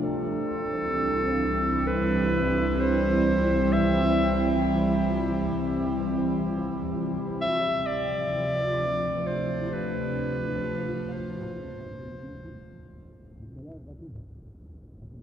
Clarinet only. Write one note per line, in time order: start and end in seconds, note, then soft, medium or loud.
0.03 1.89 A4 medium
1.87 2.82 B4 medium
2.80 3.74 C5 medium
3.72 4.65 E5 medium
7.41 7.88 E5 loud
7.86 9.28 D5 loud
9.27 9.75 C5 medium
9.73 11.14 B4 medium
11.12 13.88 C5 medium